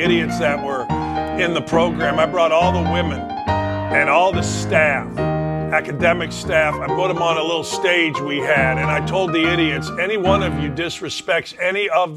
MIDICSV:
0, 0, Header, 1, 2, 480
1, 0, Start_track
1, 0, Key_signature, -3, "major"
1, 0, Tempo, 427350
1, 37, Time_signature, 4, 2, 24, 8
1, 13432, End_track
2, 0, Start_track
2, 0, Title_t, "Grand piano"
2, 0, Program_c, 0, 0
2, 56, Note_on_c, 0, 34, 80
2, 57, Note_on_c, 0, 46, 108
2, 262, Control_c, 0, 64, 127
2, 323, Note_on_c, 0, 77, 92
2, 456, Note_off_c, 0, 34, 0
2, 456, Note_off_c, 0, 46, 0
2, 523, Note_on_c, 0, 59, 47
2, 527, Note_on_c, 0, 56, 57
2, 533, Control_c, 0, 64, 0
2, 534, Note_on_c, 0, 62, 49
2, 647, Note_on_c, 0, 80, 74
2, 660, Note_off_c, 0, 77, 0
2, 785, Note_off_c, 0, 59, 0
2, 788, Note_off_c, 0, 56, 0
2, 792, Note_on_c, 0, 79, 70
2, 793, Note_off_c, 0, 62, 0
2, 795, Note_off_c, 0, 80, 0
2, 894, Note_off_c, 0, 79, 0
2, 896, Note_on_c, 0, 80, 67
2, 995, Note_off_c, 0, 80, 0
2, 1003, Note_on_c, 0, 39, 76
2, 1006, Note_on_c, 0, 51, 92
2, 1009, Note_on_c, 0, 82, 105
2, 1141, Note_on_c, 0, 80, 74
2, 1144, Note_off_c, 0, 82, 0
2, 1223, Control_c, 0, 64, 127
2, 1281, Note_off_c, 0, 80, 0
2, 1297, Note_on_c, 0, 79, 92
2, 1312, Note_on_c, 0, 70, 68
2, 1314, Note_on_c, 0, 75, 75
2, 1408, Note_off_c, 0, 39, 0
2, 1410, Note_off_c, 0, 51, 0
2, 1479, Note_on_c, 0, 58, 51
2, 1480, Note_on_c, 0, 55, 50
2, 1490, Note_on_c, 0, 63, 48
2, 1493, Control_c, 0, 64, 0
2, 1742, Note_off_c, 0, 58, 0
2, 1743, Note_off_c, 0, 55, 0
2, 1751, Note_off_c, 0, 63, 0
2, 1928, Note_off_c, 0, 70, 0
2, 1929, Note_off_c, 0, 75, 0
2, 1938, Note_on_c, 0, 34, 90
2, 1938, Note_on_c, 0, 46, 98
2, 1965, Note_off_c, 0, 79, 0
2, 2166, Control_c, 0, 64, 127
2, 2250, Note_on_c, 0, 77, 100
2, 2271, Note_on_c, 0, 72, 79
2, 2274, Note_on_c, 0, 74, 74
2, 2353, Note_off_c, 0, 34, 0
2, 2354, Note_off_c, 0, 46, 0
2, 2452, Control_c, 0, 64, 0
2, 2468, Note_on_c, 0, 56, 50
2, 2474, Note_on_c, 0, 60, 46
2, 2476, Note_on_c, 0, 62, 52
2, 2723, Note_off_c, 0, 56, 0
2, 2727, Note_off_c, 0, 60, 0
2, 2729, Note_off_c, 0, 62, 0
2, 2887, Note_off_c, 0, 72, 0
2, 2888, Note_off_c, 0, 74, 0
2, 2921, Note_off_c, 0, 77, 0
2, 2931, Note_on_c, 0, 41, 80
2, 2932, Note_on_c, 0, 29, 85
2, 2945, Note_on_c, 0, 82, 114
2, 2953, Note_on_c, 0, 74, 89
2, 2958, Note_on_c, 0, 77, 87
2, 3114, Control_c, 0, 64, 127
2, 3199, Note_off_c, 0, 74, 0
2, 3202, Note_off_c, 0, 77, 0
2, 3206, Note_on_c, 0, 79, 104
2, 3214, Note_off_c, 0, 82, 0
2, 3332, Note_off_c, 0, 41, 0
2, 3333, Note_off_c, 0, 29, 0
2, 3410, Control_c, 0, 64, 0
2, 3421, Note_on_c, 0, 56, 38
2, 3422, Note_on_c, 0, 58, 43
2, 3424, Note_on_c, 0, 62, 53
2, 3541, Note_off_c, 0, 79, 0
2, 3558, Note_on_c, 0, 77, 80
2, 3678, Note_off_c, 0, 56, 0
2, 3679, Note_off_c, 0, 58, 0
2, 3680, Note_off_c, 0, 62, 0
2, 3689, Note_off_c, 0, 77, 0
2, 3701, Note_on_c, 0, 79, 80
2, 3784, Note_on_c, 0, 80, 75
2, 3788, Note_off_c, 0, 79, 0
2, 3879, Note_off_c, 0, 80, 0
2, 3892, Note_on_c, 0, 43, 91
2, 3896, Note_on_c, 0, 31, 89
2, 3908, Note_on_c, 0, 82, 127
2, 3910, Note_on_c, 0, 79, 97
2, 3915, Note_on_c, 0, 75, 101
2, 4076, Control_c, 0, 64, 127
2, 4293, Note_off_c, 0, 43, 0
2, 4295, Note_off_c, 0, 31, 0
2, 4340, Note_off_c, 0, 79, 0
2, 4342, Note_off_c, 0, 75, 0
2, 4367, Control_c, 0, 64, 0
2, 4371, Note_off_c, 0, 82, 0
2, 4381, Note_on_c, 0, 58, 47
2, 4383, Note_on_c, 0, 55, 49
2, 4387, Note_on_c, 0, 63, 53
2, 4387, Note_on_c, 0, 79, 84
2, 4390, Note_on_c, 0, 75, 73
2, 4394, Note_on_c, 0, 70, 75
2, 4638, Note_off_c, 0, 58, 0
2, 4639, Note_off_c, 0, 55, 0
2, 4642, Note_off_c, 0, 63, 0
2, 4728, Note_off_c, 0, 75, 0
2, 4730, Note_off_c, 0, 70, 0
2, 4752, Note_off_c, 0, 79, 0
2, 4769, Note_on_c, 0, 75, 64
2, 4851, Note_off_c, 0, 75, 0
2, 4858, Note_on_c, 0, 32, 77
2, 4860, Note_on_c, 0, 53, 49
2, 4865, Note_on_c, 0, 44, 86
2, 4865, Note_on_c, 0, 77, 92
2, 4871, Note_on_c, 0, 60, 52
2, 4879, Note_on_c, 0, 65, 42
2, 4887, Note_on_c, 0, 68, 66
2, 4889, Note_on_c, 0, 72, 66
2, 5060, Control_c, 0, 64, 127
2, 5116, Note_off_c, 0, 53, 0
2, 5125, Note_off_c, 0, 60, 0
2, 5131, Note_off_c, 0, 65, 0
2, 5255, Note_off_c, 0, 32, 0
2, 5259, Note_off_c, 0, 44, 0
2, 5308, Note_off_c, 0, 68, 0
2, 5309, Note_off_c, 0, 72, 0
2, 5317, Note_on_c, 0, 34, 58
2, 5323, Control_c, 0, 64, 0
2, 5326, Note_on_c, 0, 56, 38
2, 5327, Note_on_c, 0, 60, 40
2, 5328, Note_on_c, 0, 46, 59
2, 5329, Note_off_c, 0, 77, 0
2, 5331, Note_on_c, 0, 74, 71
2, 5343, Note_on_c, 0, 68, 53
2, 5345, Note_on_c, 0, 65, 40
2, 5350, Note_on_c, 0, 70, 51
2, 5541, Control_c, 0, 64, 127
2, 5586, Note_off_c, 0, 56, 0
2, 5587, Note_off_c, 0, 60, 0
2, 5600, Note_off_c, 0, 65, 0
2, 5723, Note_off_c, 0, 34, 0
2, 5730, Note_off_c, 0, 46, 0
2, 5775, Note_off_c, 0, 68, 0
2, 5779, Note_off_c, 0, 70, 0
2, 5801, Note_off_c, 0, 74, 0
2, 5806, Note_on_c, 0, 39, 66
2, 5806, Note_on_c, 0, 51, 88
2, 5808, Control_c, 0, 64, 0
2, 5815, Note_on_c, 0, 75, 88
2, 5826, Note_on_c, 0, 70, 58
2, 5830, Note_on_c, 0, 67, 60
2, 6009, Control_c, 0, 64, 127
2, 6208, Note_off_c, 0, 39, 0
2, 6208, Note_off_c, 0, 51, 0
2, 6271, Note_on_c, 0, 55, 37
2, 6279, Note_on_c, 0, 58, 32
2, 6282, Note_on_c, 0, 63, 42
2, 6289, Control_c, 0, 64, 0
2, 6535, Note_off_c, 0, 55, 0
2, 6541, Note_off_c, 0, 58, 0
2, 6543, Note_off_c, 0, 63, 0
2, 6731, Note_on_c, 0, 34, 67
2, 6736, Note_on_c, 0, 46, 63
2, 7147, Note_off_c, 0, 34, 0
2, 7150, Note_off_c, 0, 46, 0
2, 7203, Note_off_c, 0, 70, 0
2, 7205, Note_off_c, 0, 67, 0
2, 7226, Note_on_c, 0, 50, 59
2, 7234, Note_on_c, 0, 38, 61
2, 7243, Note_off_c, 0, 75, 0
2, 7537, Note_on_c, 0, 82, 62
2, 7551, Note_on_c, 0, 84, 65
2, 7563, Note_off_c, 0, 82, 0
2, 7567, Note_on_c, 0, 72, 56
2, 7612, Note_off_c, 0, 50, 0
2, 7617, Note_off_c, 0, 38, 0
2, 7708, Note_off_c, 0, 72, 0
2, 7711, Note_off_c, 0, 84, 0
2, 7720, Note_on_c, 0, 51, 67
2, 7732, Note_on_c, 0, 82, 92
2, 7736, Note_on_c, 0, 79, 76
2, 7745, Note_on_c, 0, 67, 80
2, 7745, Note_on_c, 0, 70, 66
2, 7921, Control_c, 0, 64, 127
2, 8022, Note_off_c, 0, 79, 0
2, 8027, Note_off_c, 0, 70, 0
2, 8041, Note_off_c, 0, 82, 0
2, 8048, Note_on_c, 0, 86, 83
2, 8060, Note_on_c, 0, 74, 67
2, 8101, Note_off_c, 0, 51, 0
2, 8115, Note_off_c, 0, 67, 0
2, 8193, Note_on_c, 0, 87, 70
2, 8194, Note_on_c, 0, 53, 55
2, 8195, Note_off_c, 0, 74, 0
2, 8200, Note_off_c, 0, 86, 0
2, 8207, Control_c, 0, 64, 0
2, 8210, Note_on_c, 0, 68, 59
2, 8213, Note_on_c, 0, 75, 47
2, 8219, Note_on_c, 0, 82, 53
2, 8577, Note_off_c, 0, 53, 0
2, 8587, Note_off_c, 0, 68, 0
2, 8642, Note_off_c, 0, 82, 0
2, 8649, Note_off_c, 0, 75, 0
2, 8658, Note_on_c, 0, 55, 65
2, 8659, Note_on_c, 0, 82, 83
2, 8672, Note_off_c, 0, 87, 0
2, 8677, Note_on_c, 0, 70, 59
2, 8680, Note_on_c, 0, 79, 63
2, 9047, Note_off_c, 0, 55, 0
2, 9121, Note_off_c, 0, 70, 0
2, 9122, Note_off_c, 0, 79, 0
2, 9145, Note_off_c, 0, 82, 0
2, 9145, Note_on_c, 0, 53, 53
2, 9147, Note_on_c, 0, 84, 82
2, 9157, Note_on_c, 0, 68, 66
2, 9167, Note_on_c, 0, 72, 56
2, 9423, Note_off_c, 0, 72, 0
2, 9426, Note_on_c, 0, 82, 75
2, 9433, Note_off_c, 0, 84, 0
2, 9447, Note_on_c, 0, 70, 66
2, 9452, Note_on_c, 0, 77, 59
2, 9532, Note_off_c, 0, 53, 0
2, 9539, Note_off_c, 0, 68, 0
2, 9619, Note_on_c, 0, 51, 97
2, 9621, Note_on_c, 0, 39, 81
2, 9824, Control_c, 0, 64, 127
2, 9888, Note_off_c, 0, 70, 0
2, 9891, Note_off_c, 0, 77, 0
2, 9910, Note_off_c, 0, 82, 0
2, 9921, Note_on_c, 0, 86, 88
2, 9927, Note_on_c, 0, 82, 78
2, 9932, Note_on_c, 0, 74, 62
2, 10033, Note_off_c, 0, 51, 0
2, 10034, Note_off_c, 0, 39, 0
2, 10127, Control_c, 0, 64, 0
2, 10136, Note_on_c, 0, 58, 45
2, 10138, Note_on_c, 0, 56, 52
2, 10148, Note_on_c, 0, 65, 44
2, 10368, Note_off_c, 0, 82, 0
2, 10371, Note_off_c, 0, 74, 0
2, 10394, Note_off_c, 0, 58, 0
2, 10395, Note_off_c, 0, 56, 0
2, 10399, Note_off_c, 0, 86, 0
2, 10402, Note_off_c, 0, 65, 0
2, 10421, Note_on_c, 0, 87, 86
2, 10427, Note_on_c, 0, 75, 58
2, 10592, Note_on_c, 0, 51, 66
2, 10593, Note_on_c, 0, 39, 61
2, 10595, Note_off_c, 0, 75, 0
2, 10600, Note_on_c, 0, 89, 87
2, 10605, Note_off_c, 0, 87, 0
2, 10611, Note_on_c, 0, 77, 73
2, 10614, Note_on_c, 0, 86, 77
2, 11001, Note_off_c, 0, 39, 0
2, 11001, Note_off_c, 0, 51, 0
2, 11049, Note_off_c, 0, 77, 0
2, 11051, Note_off_c, 0, 86, 0
2, 11077, Note_off_c, 0, 89, 0
2, 11077, Note_on_c, 0, 56, 29
2, 11077, Note_on_c, 0, 65, 35
2, 11083, Note_on_c, 0, 86, 67
2, 11086, Note_on_c, 0, 58, 34
2, 11101, Note_on_c, 0, 74, 52
2, 11341, Note_off_c, 0, 56, 0
2, 11341, Note_off_c, 0, 65, 0
2, 11347, Note_off_c, 0, 58, 0
2, 11352, Note_off_c, 0, 74, 0
2, 11362, Note_off_c, 0, 86, 0
2, 11515, Note_on_c, 0, 39, 98
2, 11521, Note_on_c, 0, 58, 79
2, 11521, Note_on_c, 0, 63, 76
2, 11522, Note_on_c, 0, 46, 66
2, 11528, Note_on_c, 0, 55, 70
2, 11528, Note_on_c, 0, 67, 75
2, 11544, Note_on_c, 0, 87, 61
2, 11717, Control_c, 0, 64, 127
2, 11833, Note_off_c, 0, 39, 0
2, 11837, Note_off_c, 0, 46, 0
2, 11837, Note_off_c, 0, 58, 0
2, 11837, Note_off_c, 0, 63, 0
2, 11841, Note_off_c, 0, 55, 0
2, 11841, Note_off_c, 0, 67, 0
2, 11849, Note_off_c, 0, 87, 0
2, 11914, Control_c, 0, 64, 0
2, 13432, End_track
0, 0, End_of_file